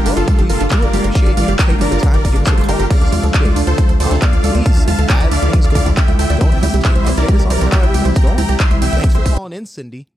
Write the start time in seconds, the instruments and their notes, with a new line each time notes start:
Already playing: analog synth pad D3 G3 A#3 F4
0.06 analog synth bass G1, synth arpeggio sound D4, open hi-hat, tambourine
0.17 analog synth bass G1, analog synth pad D3 G3 A#3 F4, synth arpeggio sound F4, supersaw synth F4 A4, closed hi-hat, tambourine
0.28 kick, closed hi-hat, tambourine, high conga
0.39 analog synth bass G1, synth arpeggio sound G4, closed hi-hat, tambourine
0.50 analog synth bass G1, analog synth pad D3 G3 A#3 F4, supersaw synth F4 A4, synth arpeggio sound A#4, open hi-hat, tambourine
0.60 analog synth bass G1, synth arpeggio sound D4, closed hi-hat, tambourine
0.71 analog synth pad D3 G3 A#3 F4, supersaw synth A#4 D5, kick, clap, closed hi-hat, tambourine
0.82 analog synth bass G1, synth arpeggio sound F4, closed hi-hat, tambourine
0.93 analog synth bass G1, analog synth pad D3 G3 A#3 F4, synth arpeggio sound G4, open hi-hat, tambourine, high conga
1.04 analog synth bass G1, synth arpeggio sound A#4, closed hi-hat, tambourine
1.15 analog synth pad D3 G3 A#3 F4, supersaw synth D5 F5, kick, closed hi-hat, tambourine
1.26 analog synth bass G1, synth arpeggio sound D4, closed hi-hat, tambourine
1.37 analog synth bass A1, synth arpeggio sound F4, supersaw synth D5 F5, open hi-hat, tambourine, high conga
1.48 analog synth bass G1, analog synth pad D3 G3 A#3 F4, synth arpeggio sound G4, closed hi-hat, tambourine
1.59 supersaw synth A#4 G5, kick, clap, closed hi-hat, tambourine
1.70 analog synth bass G1, analog synth pad D3 G3 A#3 F4, synth arpeggio sound A#4, closed hi-hat, tambourine, high conga
1.81 analog synth bass G1, synth arpeggio sound D4, supersaw synth A#4 D5, open hi-hat, tambourine
1.92 analog synth bass G1, analog synth pad D3 G3 A#3 F4, synth arpeggio sound F4, closed hi-hat, tambourine
2.03 kick, closed hi-hat, tambourine
2.14 analog synth bass G1, synth arpeggio sound G4, supersaw synth A#4 D5, closed hi-hat, tambourine
2.25 analog synth bass G1, analog synth pad D3 G3 A#3 F4, synth arpeggio sound A#4, kick, open hi-hat, tambourine
2.36 analog synth bass G1, synth arpeggio sound D4, closed hi-hat, tambourine
2.47 analog synth pad D3 G3 A#3 F4, supersaw synth A4 C5, kick, clap, closed hi-hat, tambourine
2.58 analog synth bass G1, synth arpeggio sound F4, closed hi-hat, tambourine, high conga
2.69 analog synth bass G1, analog synth pad D3 G3 A#3 F4, supersaw synth G4 A#4, synth arpeggio sound G4, open hi-hat, tambourine
2.80 analog synth bass G1, synth arpeggio sound A#4, closed hi-hat, tambourine
2.90 analog synth pad D3 F3 A3 F4, supersaw synth D5 F5, kick, closed hi-hat, crash, ride, tambourine
3.01 analog synth bass D2, synth arpeggio sound D4, closed hi-hat, tambourine
3.12 analog synth bass E2, synth arpeggio sound F4, open hi-hat, ride, tambourine, high conga
3.23 analog synth bass D2, analog synth pad D3 F3 A3 F4, synth arpeggio sound A4, closed hi-hat, tambourine
3.34 supersaw synth F4 D5, kick, clap, closed hi-hat, ride, tambourine
3.45 analog synth bass D2, analog synth pad D3 F3 A3 F4, synth arpeggio sound D5, closed hi-hat, tambourine, high conga
3.56 analog synth bass D2, synth arpeggio sound D4, open hi-hat, ride, tambourine
3.67 analog synth bass D2, analog synth pad D3 F3 A3 F4, synth arpeggio sound F4, supersaw synth A4 C5, closed hi-hat, tambourine
3.78 kick, closed hi-hat, ride, tambourine, high conga
3.89 analog synth bass D2, synth arpeggio sound A4, closed hi-hat, tambourine
4.00 analog synth bass D2, analog synth pad D3 F3 A3 F4, supersaw synth A4 C5, synth arpeggio sound D5, open hi-hat, ride, tambourine
4.11 analog synth bass D2, synth arpeggio sound D4, closed hi-hat, tambourine
4.22 analog synth pad D3 F3 A3 F4, supersaw synth D5 F5, kick, clap, closed hi-hat, ride, tambourine
4.33 analog synth bass D2, synth arpeggio sound F4, closed hi-hat, tambourine
4.44 analog synth bass D2, analog synth pad D3 F3 A3 F4, synth arpeggio sound A4, open hi-hat, ride, tambourine, high conga
4.55 analog synth bass D2, synth arpeggio sound D5, closed hi-hat, tambourine
4.66 analog synth pad D3 F3 A3 E4, supersaw synth F5 A5, kick, closed hi-hat, ride, tambourine
4.77 analog synth bass D2, synth arpeggio sound D4, closed hi-hat, tambourine
4.88 analog synth bass E2, synth arpeggio sound F4, supersaw synth F5 A5, open hi-hat, ride, tambourine, high conga
4.99 analog synth bass D2, analog synth pad D3 F3 A3 E4, synth arpeggio sound A4, closed hi-hat, tambourine
5.09 supersaw synth D5 A#5, kick, clap, closed hi-hat, ride, tambourine
5.20 analog synth bass D2, analog synth pad D3 F3 A3 E4, synth arpeggio sound D5, closed hi-hat, tambourine
5.31 analog synth bass D2, synth arpeggio sound D4, supersaw synth D5 F5, open hi-hat, ride, tambourine
5.42 analog synth bass D2, analog synth pad D3 F3 A3 E4, synth arpeggio sound F4, closed hi-hat, tambourine
5.53 kick, closed hi-hat, ride, tambourine
5.64 analog synth bass D2, synth arpeggio sound A4, supersaw synth D5 F5, closed hi-hat, tambourine
5.75 analog synth bass D2, analog synth pad D3 F3 A3 E4, synth arpeggio sound D5, kick, open hi-hat, ride, tambourine
5.86 analog synth bass D2, synth arpeggio sound D4, closed hi-hat, tambourine
5.97 analog synth pad D3 F3 A3 E4, supersaw synth E5 G5, kick, clap, closed hi-hat, ride, tambourine
6.08 analog synth bass D2, synth arpeggio sound F4, closed hi-hat, tambourine, high conga
6.19 analog synth bass D2, analog synth pad D3 F3 A3 E4, synth arpeggio sound A4, supersaw synth E5 G5, open hi-hat, ride, tambourine
6.30 analog synth bass D2, synth arpeggio sound D5, closed hi-hat, tambourine
6.41 analog synth pad C3 E3 G3 E4, supersaw synth E5 G5, kick, closed hi-hat, ride, tambourine
6.52 analog synth bass C2, synth arpeggio sound C4, closed hi-hat, tambourine
6.63 analog synth bass D2, synth arpeggio sound E4, open hi-hat, ride, tambourine, high conga
6.74 analog synth bass C2, analog synth pad C3 E3 G3 E4, synth arpeggio sound G4, closed hi-hat, tambourine
6.85 supersaw synth C5 E5, kick, clap, closed hi-hat, ride, tambourine
6.96 analog synth bass C2, analog synth pad C3 E3 G3 E4, synth arpeggio sound C5, closed hi-hat, tambourine, high conga
7.06 analog synth bass C2, synth arpeggio sound C4, open hi-hat, ride, tambourine
7.17 analog synth bass C2, analog synth pad C3 E3 G3 E4, synth arpeggio sound E4, supersaw synth A#4 D5, closed hi-hat, tambourine
7.28 kick, closed hi-hat, ride, tambourine, high conga
7.39 analog synth bass C2, synth arpeggio sound G4, closed hi-hat, tambourine
7.50 analog synth bass C2, analog synth pad C3 E3 G3 E4, supersaw synth A#4 D5, synth arpeggio sound C5, open hi-hat, ride, tambourine
7.61 analog synth bass C2, synth arpeggio sound C4, closed hi-hat, tambourine
7.72 analog synth pad C3 E3 G3 E4, supersaw synth E5 G5, kick, clap, closed hi-hat, ride, tambourine
7.83 analog synth bass C2, synth arpeggio sound E4, closed hi-hat, tambourine
7.94 analog synth bass C2, analog synth pad C3 E3 G3 E4, synth arpeggio sound G4, open hi-hat, ride, tambourine, high conga
8.05 analog synth bass C2, synth arpeggio sound C5, closed hi-hat, tambourine
8.16 analog synth pad C3 E3 G3 E4, supersaw synth G5 A#5, kick, closed hi-hat, ride, tambourine
8.27 analog synth bass C2, synth arpeggio sound C4, closed hi-hat, tambourine
8.38 analog synth bass D2, synth arpeggio sound E4, supersaw synth G5 A#5, open hi-hat, ride, tambourine, high conga
8.49 analog synth bass C2, analog synth pad C3 E3 G3 E4, synth arpeggio sound G4, closed hi-hat, tambourine
8.60 supersaw synth E5 C6, kick, clap, closed hi-hat, ride, tambourine
8.71 analog synth bass C2, analog synth pad C3 E3 G3 E4, synth arpeggio sound C5, closed hi-hat, tambourine, high conga
8.82 analog synth bass C2, synth arpeggio sound C4, supersaw synth E5 G5, open hi-hat, ride, tambourine
8.93 analog synth bass C2, analog synth pad C3 E3 G3 E4, synth arpeggio sound E4, closed hi-hat, tambourine
9.04 kick, closed hi-hat, ride, tambourine
9.15 analog synth bass C2, synth arpeggio sound G4, supersaw synth C5 E5, closed hi-hat, tambourine
9.25 analog synth bass C2, analog synth pad C3 E3 G3 E4, synth arpeggio sound C4, kick, open hi-hat, ride, tambourine